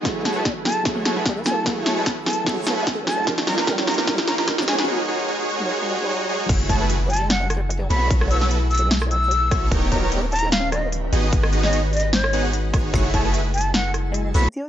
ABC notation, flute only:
X:1
M:4/4
L:1/16
Q:"Swing 16ths" 1/4=149
K:F#dor
V:1 name="Flute"
z2 a a z2 a2 z2 a a z2 a2 | z2 a a z2 a2 z2 a a z2 a2 | z2 ^a a z2 a a z2 a a z2 g g | z16 |
z2 a a z2 a2 f2 z4 b2 | z2 e' e' z2 e'2 z2 e'6 | z2 ^a a z2 a2 ^e2 d2 z4 | z3 d2 z d2 c3 z4 z |
z2 a a z2 a2 f2 z4 b2 |]